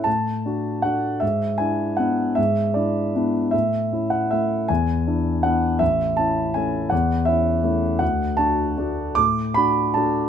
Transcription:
\new Staff \with { instrumentName = "Grand piano" } { \time 3/4 \key a \major \tempo 4 = 157 << { a''2 fis''4 | e''4 gis''4 fis''4 | e''4 d''4. r8 | e''4. fis''8 e''4 |
gis''2 fis''4 | e''4 a''4 gis''4 | fis''4 e''4. r8 | \key d \lydian fis''4 a''2 |
d'''4 b''4 a''4 | } \\ { a,4 <d' fis'>4 <a d' fis'>4 | gis,4 <d' e'>4 <b d' e'>4 | gis,4 <d' e'>4 <b d' e'>4 | a,4 <cis' e'>4 <a cis' e'>4 |
e,4 <d' e'>4 <b d' e'>4 | a,,4 <cis' e'>4 <a cis' e'>4 | e,4 <cis' e'>4 <a cis' e'>4 | d,4 <d' fis'>4 <a d' fis'>4 |
a,4 <d' fis'>4 <a d' fis'>4 | } >> }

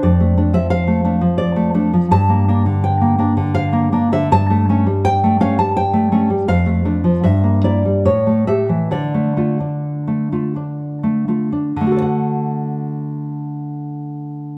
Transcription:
\new Staff \with { instrumentName = "Nylon-string guitar" } { \time 3/4 \key d \minor \tempo 4 = 79 << { d''8. e''16 f''4 d''8 r8 | a''4 g''4 f''8. e''16 | a''4 g''8 f''16 a''16 g''4 | f''4 e''8 d''8 cis''8 e''8 |
d''2~ d''8 r8 | <d a fis' a' d'' fis''>2. | } \\ { f,16 a16 <a d'>16 f8 a16 <a d'>16 f8 a16 <a d'>16 f16 | g,16 bes16 <bes d'>16 d8 bes16 <bes d'>16 d8 bes16 <bes d'>16 d16 | g,16 a16 <a cis'>16 g8 a16 <a cis'>16 g8 a16 <a cis'>16 g16 | f,16 a16 <a d'>16 f16 g,16 bes16 <bes e'>16 g16 a,16 a16 <a g'>16 e16 |
d16 a16 <a f'>16 d'8 a16 <a f'>16 d'8 a16 <a f'>16 d'16 | r2. | } >> }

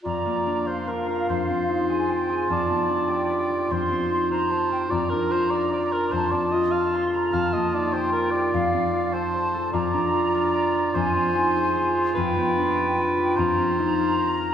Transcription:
<<
  \new Staff \with { instrumentName = "Flute section" } { \time 12/8 \key bes \major \tempo 4. = 99 bes''4. f''2. aes''8 g''8 aes''8 | a''4. g''4. c'''4. bes''8 a''8 g''8 | bes''2. a''4. a''8 c'''8 bes''8 | a''4. g''4. f''4. a''4. |
bes''2. aes''2. | g''2. bes''2. | }
  \new Staff \with { instrumentName = "Cor anglais" } { \time 12/8 \key bes \major d''4. c''8 bes'8 bes'8 c''2. | d''4. d''4. c''4. c''4. | d''8 bes'8 c''8 d''8 d''8 bes'8 c''8 d''8 ees''8 f''4 r8 | f''8 ees''8 d''8 c''8 bes'8 d''2 c''4. |
d''2. c''2. | b'2. c''2. | }
  \new Staff \with { instrumentName = "Clarinet" } { \time 12/8 \key bes \major f'1.~ | f'1. | f'1.~ | f'1. |
f'1.~ | f'1. | }
  \new Staff \with { instrumentName = "Harp" } { \time 12/8 \key bes \major f,8 bes8 d'8 bes'8 d'8 bes'8 f,8 c'8 ees'8 aes'8 c''8 aes'8 | f,8 b8 d'8 g'8 b'8 g'8 f,8 c'8 ees'8 bes'8 c''8 bes'8 | f,8 d'8 f'8 bes'8 d''8 bes'8 f,8 c'8 f'8 a'8 c''8 a'8 | f,8 bes8 ees'8 g'8 bes'8 g'8 f,8 c'8 f'8 a'8 c''8 a'8 |
f,8 d'8 f'8 bes'8 d''8 bes'8 f,8 c'8 ees'8 aes'8 c''8 aes'8 | f,8 b8 d'8 g'8 b'8 g'8 f,8 c'8 ees'8 bes'8 c''8 bes'8 | }
>>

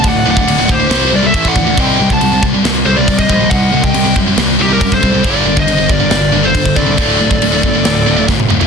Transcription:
<<
  \new Staff \with { instrumentName = "Lead electric guitar" } { \time 4/4 \tempo 4 = 138 fis''8 fis''4 c''4 d''16 e''8 fis''8. | g''8. a''8. r4 c''16 d''8 ees''8. | fis''8. g''8. r4 g'16 bes'8 c''8. | d''8. ees''8. d''4~ d''16 c''8. d''8~ |
d''2. r4 | }
  \new Staff \with { instrumentName = "Lead electric guitar" } { \time 4/4 d''8 d''4 g'4 bes'16 a'8 d''8. | ees''8. fis''8. r4 a'16 bes'8 c''8. | ees''8. ees''8. r4 ees'16 g'8 a'8. | bes'8. c''8. bes'4~ bes'16 a'8. a'8~ |
a'2. r4 | }
  \new Staff \with { instrumentName = "Distorted electric guitar" } { \clef bass \time 4/4 <d, a,>8 <d, a,>16 <d, a,>16 <d, a,>16 <d, a,>16 <d, a,>16 <d, a,>16 <c g c'>8 <c g>16 <c g>16 <a, e a>8 <a, e>16 <a, e>16 | <c g c'>8 <c g>16 <c g>16 <c g>16 <c g>16 <c g>16 <c g>16 <c g>8 <c g>16 <c g>16 <c g>8 <c g>16 <c g>16 | <c g>8 <c g>16 <c g>16 <c g>16 <c g>16 <c g>16 <c g>16 <c g>8 <c g>16 <c g>16 <c g>8 <c g>16 <c g>16 | <g, d g>8 <g, d>16 <g, d>16 <g, d>16 <g, d>16 <g, d>16 <g, d>16 <g, d>8 <g, d>16 <g, d>16 <g, d>8 <g, d>16 <g, d>16 |
<d, a, d>8 <d, a,>16 <d, a,>16 <d, a,>16 <d, a,>16 <d, a,>16 <d, a,>16 <d, a,>8 <d, a,>16 <d, a,>16 <d, a,>8 <d, a,>16 <d, a,>16 | }
  \new Staff \with { instrumentName = "Distorted electric guitar" } { \clef bass \time 4/4 <d, a,>8 <d, a,>16 <d, a,>16 <d, a,>16 <d, a,>16 <d, a,>16 <d, a,>16 <c g c'>8 <c g>16 <c g>16 <a, e a>8 <a, e>16 <a, e>16 | <c g c'>8 <c g>16 <c g>16 <c g>16 <c g>16 <c g>16 <c g>16 <c g>8 <c g>16 <c g>16 <c g>8 <c g>16 <c g>16 | <c g>8 <c g>16 <c g>16 <c g>16 <c g>16 <c g>16 <c g>16 <c g>8 <c g>16 <c g>16 <c g>8 <c g>16 <c g>16 | <g, d g>8 <g, d>16 <g, d>16 <g, d>16 <g, d>16 <g, d>16 <g, d>16 <g, d>8 <g, d>16 <g, d>16 <g, d>8 <g, d>16 <g, d>16 |
<d, a, d>8 <d, a,>16 <d, a,>16 <d, a,>16 <d, a,>16 <d, a,>16 <d, a,>16 <d, a,>8 <d, a,>16 <d, a,>16 <d, a,>8 <d, a,>16 <d, a,>16 | }
  \new Staff \with { instrumentName = "Picked electric bass" } { \clef bass \time 4/4 d,,8 d,,8 d,,8 d,,8 c,8 c,8 a,,8 d,8 | c,8 c,8 c,8 c,8 c,8 c,8 c,8 bes,,8 | c,8 c,8 c,8 fis,8 c,8 c,8 fis,8 c,8 | g,,8 g,,8 g,,8 g,,8 g,,8 g,,8 g,,8 c,8 |
d,,8 d,,8 d,,8 g,,8 d,,8 d,,8 g,,8 d,,8 | }
  \new DrumStaff \with { instrumentName = "Drums" } \drummode { \time 4/4 <cymc bd>8. bd16 cymc8 bd8 <cymc sn>4 <cymc bd>16 bd16 bd8 | <cymc bd>8. bd16 cymc8 bd8 <cymc sn>4 <cymc bd>16 bd16 bd8 | <cymc bd>8. bd16 cymc8 bd8 <cymc sn>4 <cymc bd>16 bd16 bd8 | <cymc bd>8. bd16 cymc8 bd8 <cymc sn>4 <cymc bd>16 bd16 bd8 |
<cymc bd>8. bd16 cymc8 bd8 <cymc sn>4 <bd sn>16 tommh16 toml16 tomfh16 | }
>>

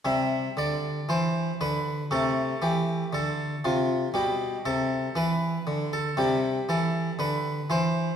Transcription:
<<
  \new Staff \with { instrumentName = "Harpsichord" } { \time 4/4 \key c \major \tempo 4 = 59 e''8 d''8 c''8 b'8 a'8 g'8 a'8 f'8 | g'8 a'8 b'8. a'16 g'8 a'8 b'8 c''8 | }
  \new Staff \with { instrumentName = "Harpsichord" } { \clef bass \time 4/4 \key c \major << { g2 a2 | g2 g2 | } \\ { c8 d8 e8 d8 c8 e8 d8 c8 | b,8 c8 e8 d8 c8 e8 d8 e8 | } >> }
>>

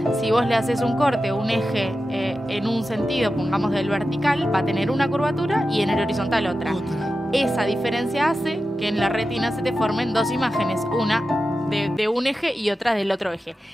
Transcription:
<<
  \new Staff \with { instrumentName = "Felt piano" } { \time 4/4 \key d \minor \tempo 4 = 81 << { e''8 g''8 f''8 e''8 c''4. r8 | d''2 f''4. g''8 | a''4. g''8 g''4. r8 | f''8 g''8 a''8 bes''8 c'''8 bes''8 a''4 | } \\ { <a' c''>2 <e' a'>2 | <f' a'>2 a'2 | e''2 <b' e''>2 | f'2 <e'' f''>4 <e'' f''>4 | } >> }
  \new Staff \with { instrumentName = "Felt piano" } { \clef bass \time 4/4 \key d \minor c,16 a,16 c16 c'16 c16 c'16 c16 c'16 a,16 c'16 c16 c'16 c16 c'16 c16 c'16 | d,16 a,16 d16 f16 d16 f16 d16 f16 a,16 e16 d16 f16 d16 f16 d16 f16 | e,16 b,16 e16 g16 e16 g16 e16 g16 b,16 g'16 e16 g16 e16 g16 e16 g16 | d,16 a,16 d16 f16 d16 f16 d16 f16 a,16 f'16 d16 f16 d16 f16 d16 f16 | }
>>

